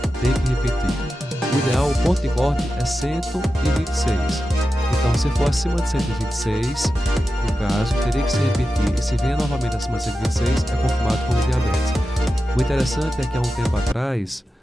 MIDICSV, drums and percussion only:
0, 0, Header, 1, 2, 480
1, 0, Start_track
1, 0, Key_signature, -2, "major"
1, 0, Tempo, 425532
1, 41, Time_signature, 4, 2, 24, 8
1, 15701, End_track
2, 0, Start_track
2, 0, Title_t, "Drums"
2, 41, Note_on_c, 9, 36, 121
2, 41, Note_on_c, 9, 42, 87
2, 154, Note_off_c, 9, 36, 0
2, 154, Note_off_c, 9, 42, 0
2, 281, Note_on_c, 9, 42, 71
2, 394, Note_off_c, 9, 42, 0
2, 403, Note_on_c, 9, 36, 104
2, 403, Note_on_c, 9, 42, 70
2, 515, Note_off_c, 9, 42, 0
2, 516, Note_off_c, 9, 36, 0
2, 521, Note_on_c, 9, 42, 84
2, 634, Note_off_c, 9, 42, 0
2, 761, Note_on_c, 9, 42, 71
2, 874, Note_off_c, 9, 42, 0
2, 1001, Note_on_c, 9, 38, 118
2, 1001, Note_on_c, 9, 42, 82
2, 1001, Note_on_c, 9, 48, 61
2, 1114, Note_off_c, 9, 38, 0
2, 1114, Note_off_c, 9, 42, 0
2, 1114, Note_off_c, 9, 48, 0
2, 1123, Note_on_c, 9, 48, 58
2, 1235, Note_off_c, 9, 48, 0
2, 1241, Note_on_c, 9, 42, 70
2, 1354, Note_off_c, 9, 42, 0
2, 1362, Note_on_c, 9, 42, 71
2, 1362, Note_on_c, 9, 47, 68
2, 1475, Note_off_c, 9, 42, 0
2, 1475, Note_off_c, 9, 47, 0
2, 1480, Note_on_c, 9, 42, 84
2, 1480, Note_on_c, 9, 47, 91
2, 1593, Note_off_c, 9, 42, 0
2, 1593, Note_off_c, 9, 47, 0
2, 1602, Note_on_c, 9, 38, 36
2, 1715, Note_off_c, 9, 38, 0
2, 1720, Note_on_c, 9, 45, 100
2, 1720, Note_on_c, 9, 46, 95
2, 1833, Note_off_c, 9, 45, 0
2, 1833, Note_off_c, 9, 46, 0
2, 1842, Note_on_c, 9, 45, 89
2, 1955, Note_off_c, 9, 45, 0
2, 1961, Note_on_c, 9, 36, 124
2, 1961, Note_on_c, 9, 42, 86
2, 1961, Note_on_c, 9, 49, 77
2, 2073, Note_off_c, 9, 42, 0
2, 2073, Note_off_c, 9, 49, 0
2, 2074, Note_off_c, 9, 36, 0
2, 2201, Note_on_c, 9, 42, 71
2, 2314, Note_off_c, 9, 42, 0
2, 2322, Note_on_c, 9, 36, 108
2, 2322, Note_on_c, 9, 42, 69
2, 2435, Note_off_c, 9, 36, 0
2, 2435, Note_off_c, 9, 42, 0
2, 2441, Note_on_c, 9, 42, 81
2, 2554, Note_off_c, 9, 42, 0
2, 2681, Note_on_c, 9, 42, 69
2, 2793, Note_off_c, 9, 42, 0
2, 2921, Note_on_c, 9, 38, 116
2, 2921, Note_on_c, 9, 42, 86
2, 3034, Note_off_c, 9, 38, 0
2, 3034, Note_off_c, 9, 42, 0
2, 3161, Note_on_c, 9, 42, 72
2, 3274, Note_off_c, 9, 42, 0
2, 3282, Note_on_c, 9, 42, 70
2, 3395, Note_off_c, 9, 42, 0
2, 3400, Note_on_c, 9, 42, 82
2, 3513, Note_off_c, 9, 42, 0
2, 3641, Note_on_c, 9, 46, 93
2, 3754, Note_off_c, 9, 46, 0
2, 3881, Note_on_c, 9, 36, 127
2, 3881, Note_on_c, 9, 42, 85
2, 3994, Note_off_c, 9, 36, 0
2, 3994, Note_off_c, 9, 42, 0
2, 4122, Note_on_c, 9, 42, 67
2, 4234, Note_off_c, 9, 42, 0
2, 4243, Note_on_c, 9, 36, 112
2, 4243, Note_on_c, 9, 42, 69
2, 4356, Note_off_c, 9, 36, 0
2, 4356, Note_off_c, 9, 42, 0
2, 4361, Note_on_c, 9, 42, 81
2, 4474, Note_off_c, 9, 42, 0
2, 4601, Note_on_c, 9, 42, 69
2, 4714, Note_off_c, 9, 42, 0
2, 4841, Note_on_c, 9, 38, 124
2, 4841, Note_on_c, 9, 42, 79
2, 4954, Note_off_c, 9, 38, 0
2, 4954, Note_off_c, 9, 42, 0
2, 5081, Note_on_c, 9, 42, 69
2, 5194, Note_off_c, 9, 42, 0
2, 5203, Note_on_c, 9, 42, 66
2, 5315, Note_off_c, 9, 42, 0
2, 5321, Note_on_c, 9, 42, 85
2, 5434, Note_off_c, 9, 42, 0
2, 5561, Note_on_c, 9, 46, 90
2, 5673, Note_off_c, 9, 46, 0
2, 5801, Note_on_c, 9, 36, 127
2, 5801, Note_on_c, 9, 42, 84
2, 5914, Note_off_c, 9, 36, 0
2, 5914, Note_off_c, 9, 42, 0
2, 6041, Note_on_c, 9, 42, 69
2, 6154, Note_off_c, 9, 42, 0
2, 6162, Note_on_c, 9, 42, 63
2, 6163, Note_on_c, 9, 36, 110
2, 6275, Note_off_c, 9, 36, 0
2, 6275, Note_off_c, 9, 42, 0
2, 6281, Note_on_c, 9, 42, 80
2, 6393, Note_off_c, 9, 42, 0
2, 6521, Note_on_c, 9, 42, 64
2, 6634, Note_off_c, 9, 42, 0
2, 6761, Note_on_c, 9, 38, 122
2, 6761, Note_on_c, 9, 42, 79
2, 6874, Note_off_c, 9, 38, 0
2, 6874, Note_off_c, 9, 42, 0
2, 7001, Note_on_c, 9, 42, 65
2, 7114, Note_off_c, 9, 42, 0
2, 7122, Note_on_c, 9, 42, 66
2, 7235, Note_off_c, 9, 42, 0
2, 7241, Note_on_c, 9, 42, 78
2, 7354, Note_off_c, 9, 42, 0
2, 7481, Note_on_c, 9, 46, 87
2, 7594, Note_off_c, 9, 46, 0
2, 7721, Note_on_c, 9, 36, 127
2, 7721, Note_on_c, 9, 42, 80
2, 7834, Note_off_c, 9, 36, 0
2, 7834, Note_off_c, 9, 42, 0
2, 7961, Note_on_c, 9, 42, 65
2, 8074, Note_off_c, 9, 42, 0
2, 8083, Note_on_c, 9, 36, 113
2, 8083, Note_on_c, 9, 42, 62
2, 8195, Note_off_c, 9, 42, 0
2, 8196, Note_off_c, 9, 36, 0
2, 8201, Note_on_c, 9, 42, 76
2, 8314, Note_off_c, 9, 42, 0
2, 8441, Note_on_c, 9, 36, 62
2, 8441, Note_on_c, 9, 42, 64
2, 8554, Note_off_c, 9, 36, 0
2, 8554, Note_off_c, 9, 42, 0
2, 8681, Note_on_c, 9, 38, 124
2, 8681, Note_on_c, 9, 42, 74
2, 8794, Note_off_c, 9, 38, 0
2, 8794, Note_off_c, 9, 42, 0
2, 8921, Note_on_c, 9, 42, 63
2, 9034, Note_off_c, 9, 42, 0
2, 9043, Note_on_c, 9, 42, 64
2, 9156, Note_off_c, 9, 42, 0
2, 9162, Note_on_c, 9, 42, 76
2, 9274, Note_off_c, 9, 42, 0
2, 9401, Note_on_c, 9, 46, 89
2, 9514, Note_off_c, 9, 46, 0
2, 9641, Note_on_c, 9, 42, 80
2, 9641, Note_on_c, 9, 51, 53
2, 9642, Note_on_c, 9, 36, 121
2, 9754, Note_off_c, 9, 36, 0
2, 9754, Note_off_c, 9, 42, 0
2, 9754, Note_off_c, 9, 51, 0
2, 9881, Note_on_c, 9, 42, 66
2, 9994, Note_off_c, 9, 42, 0
2, 10003, Note_on_c, 9, 36, 107
2, 10003, Note_on_c, 9, 42, 65
2, 10115, Note_off_c, 9, 42, 0
2, 10116, Note_off_c, 9, 36, 0
2, 10121, Note_on_c, 9, 42, 79
2, 10234, Note_off_c, 9, 42, 0
2, 10361, Note_on_c, 9, 42, 65
2, 10474, Note_off_c, 9, 42, 0
2, 10601, Note_on_c, 9, 38, 118
2, 10601, Note_on_c, 9, 42, 75
2, 10601, Note_on_c, 9, 51, 41
2, 10714, Note_off_c, 9, 38, 0
2, 10714, Note_off_c, 9, 42, 0
2, 10714, Note_off_c, 9, 51, 0
2, 10841, Note_on_c, 9, 42, 63
2, 10954, Note_off_c, 9, 42, 0
2, 10962, Note_on_c, 9, 42, 64
2, 11075, Note_off_c, 9, 42, 0
2, 11081, Note_on_c, 9, 42, 77
2, 11194, Note_off_c, 9, 42, 0
2, 11321, Note_on_c, 9, 46, 91
2, 11433, Note_off_c, 9, 46, 0
2, 11561, Note_on_c, 9, 42, 83
2, 11561, Note_on_c, 9, 51, 54
2, 11562, Note_on_c, 9, 36, 120
2, 11673, Note_off_c, 9, 42, 0
2, 11673, Note_off_c, 9, 51, 0
2, 11674, Note_off_c, 9, 36, 0
2, 11800, Note_on_c, 9, 42, 68
2, 11913, Note_off_c, 9, 42, 0
2, 11922, Note_on_c, 9, 42, 65
2, 11923, Note_on_c, 9, 36, 105
2, 12034, Note_off_c, 9, 42, 0
2, 12036, Note_off_c, 9, 36, 0
2, 12040, Note_on_c, 9, 42, 82
2, 12153, Note_off_c, 9, 42, 0
2, 12281, Note_on_c, 9, 42, 68
2, 12394, Note_off_c, 9, 42, 0
2, 12521, Note_on_c, 9, 38, 115
2, 12521, Note_on_c, 9, 42, 78
2, 12521, Note_on_c, 9, 51, 43
2, 12634, Note_off_c, 9, 38, 0
2, 12634, Note_off_c, 9, 42, 0
2, 12634, Note_off_c, 9, 51, 0
2, 12761, Note_on_c, 9, 42, 66
2, 12874, Note_off_c, 9, 42, 0
2, 12882, Note_on_c, 9, 42, 65
2, 12995, Note_off_c, 9, 42, 0
2, 13001, Note_on_c, 9, 42, 83
2, 13114, Note_off_c, 9, 42, 0
2, 13241, Note_on_c, 9, 46, 95
2, 13354, Note_off_c, 9, 46, 0
2, 13481, Note_on_c, 9, 36, 122
2, 13481, Note_on_c, 9, 42, 85
2, 13481, Note_on_c, 9, 51, 51
2, 13594, Note_off_c, 9, 36, 0
2, 13594, Note_off_c, 9, 42, 0
2, 13594, Note_off_c, 9, 51, 0
2, 13721, Note_on_c, 9, 42, 73
2, 13834, Note_off_c, 9, 42, 0
2, 13843, Note_on_c, 9, 36, 102
2, 13843, Note_on_c, 9, 42, 69
2, 13955, Note_off_c, 9, 42, 0
2, 13956, Note_off_c, 9, 36, 0
2, 13961, Note_on_c, 9, 42, 83
2, 14074, Note_off_c, 9, 42, 0
2, 14201, Note_on_c, 9, 42, 72
2, 14313, Note_off_c, 9, 42, 0
2, 14441, Note_on_c, 9, 38, 114
2, 14441, Note_on_c, 9, 42, 83
2, 14441, Note_on_c, 9, 51, 41
2, 14553, Note_off_c, 9, 38, 0
2, 14553, Note_off_c, 9, 42, 0
2, 14553, Note_off_c, 9, 51, 0
2, 14681, Note_on_c, 9, 42, 69
2, 14794, Note_off_c, 9, 42, 0
2, 14803, Note_on_c, 9, 42, 69
2, 14915, Note_off_c, 9, 42, 0
2, 14921, Note_on_c, 9, 42, 83
2, 15034, Note_off_c, 9, 42, 0
2, 15160, Note_on_c, 9, 46, 100
2, 15273, Note_off_c, 9, 46, 0
2, 15400, Note_on_c, 9, 42, 87
2, 15400, Note_on_c, 9, 51, 48
2, 15401, Note_on_c, 9, 36, 121
2, 15513, Note_off_c, 9, 42, 0
2, 15513, Note_off_c, 9, 51, 0
2, 15514, Note_off_c, 9, 36, 0
2, 15640, Note_on_c, 9, 42, 73
2, 15701, Note_off_c, 9, 42, 0
2, 15701, End_track
0, 0, End_of_file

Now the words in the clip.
tem que repetir. O ideal, o ponto de corte é 126. Então, se for acima de 126, no caso, teria que se repetir. E se vier novamente acima de 126, é confirmado como diabetes. O interessante é que há um tempo atrás,